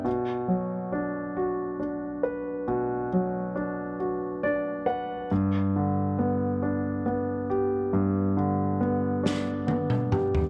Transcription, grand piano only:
\new Staff \with { instrumentName = "Grand piano" } { \time 6/8 \key b \minor \tempo 4. = 46 b,8 fis8 d'8 fis'8 d'8 b'8 | b,8 fis8 d'8 fis'8 <d' d''>8 <b' fis''>8 | g,8 d8 b8 d'8 b8 g'8 | g,8 d8 b8 d'8 b8 g'8 | }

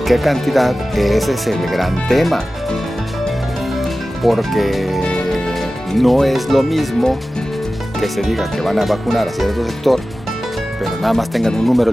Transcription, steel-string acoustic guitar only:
\new Staff \with { instrumentName = "Steel-string acoustic guitar" } { \time 4/4 \key d \major \tempo 4 = 206 << { r4 <d a d' fis'>4 r4 <d a d' fis'>4 | r4 <e a cis' e'>8 <cis' e'>8 r4 <e a cis' e'>8 <cis' e'>8 | r4 <e a cis' e'>8 <cis' e'>8 r2 | r4 <e g c' e'>8 <c' e'>8 r4 <e g c' e'>4 |
r4 <d a d' fis'>4 r4 <d a d' fis'>8 <d' fis'>8 | r4 <d a d' fis'>4 r4 <d a d' fis'>4 | r4 <d a d' fis'>4 r4 <d a d' fis'>4 | r4 <d a d' fis'>4 r4 <d a d' fis'>4 |
r4 <d a d' fis'>4 r4 <d a d' fis'>4 | r4 <e a cis' e'>4 r4 <e a cis' e'>8 <cis' e'>8 | } \\ { d2 a,2 | a,2 e,2 | a,2 a,4 b,4 | c2 g,2 |
d2 a,2 | d2 a,2 | d2 a,2 | d2 a,2 |
d2 a,2 | a,2 e,2 | } >> }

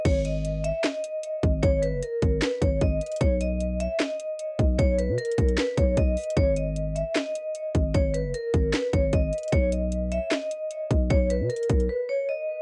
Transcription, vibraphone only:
\new Staff \with { instrumentName = "Vibraphone" } { \time 4/4 \key gis \minor \tempo 4 = 152 cis''8 dis''4 e''8 dis''2 | cis''8 b'8 ais'4 b'8 cis''8 dis''4 | cis''8 dis''4 e''8 dis''2 | cis''8 b'8 ais'4 b'8 cis''8 dis''4 |
cis''8 dis''4 e''8 dis''2 | cis''8 b'8 ais'4 b'8 cis''8 dis''4 | cis''8 dis''4 e''8 dis''2 | cis''8 b'8 ais'4 b'8 cis''8 dis''4 | }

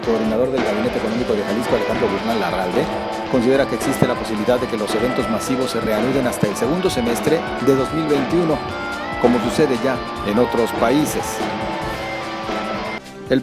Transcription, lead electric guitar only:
\new Staff \with { instrumentName = "Lead electric guitar" } { \time 4/4 \key a \dorian \tempo 4 = 111 r2. b'4 | a'8 a'4. c''8 d''8 e''8 c''8~ | c''8 d''8 e''2 c''4 | d''8 fis''4. e''4 d''4 |
f''8 e''4 d''4. bes'4 | a'8 a'4. c''8 d''8 e''8 c''8 | }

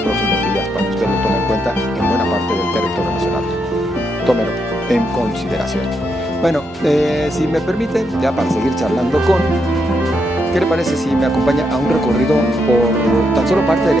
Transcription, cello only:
\new Staff \with { instrumentName = "Cello" } { \time 4/4 \key f \major \tempo 4 = 121 g'4 bes'4 a'4 g'4 | f'2. a'4 | g'2 f'4 g'4 | a'4 f'8 g'8 f'8. bes'16 c''8. bes'16 |
c'8 d'8 c'8. f'16 g'8. f'16 e'8. g'16 | a'8 f'8 e'8 d'8 c'4. bes8 | a8 bes8 a8. d'16 e'8. d'16 cis'8. e'16 | }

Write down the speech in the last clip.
próximos días, para que usted lo tome en cuenta en buena parte del territorio nacional. Tómelo en consideración. Bueno, eh, si me permite, ya para seguir charlando con, ¿qué le parece si me acompaña a un recorrido por tan solo parte de la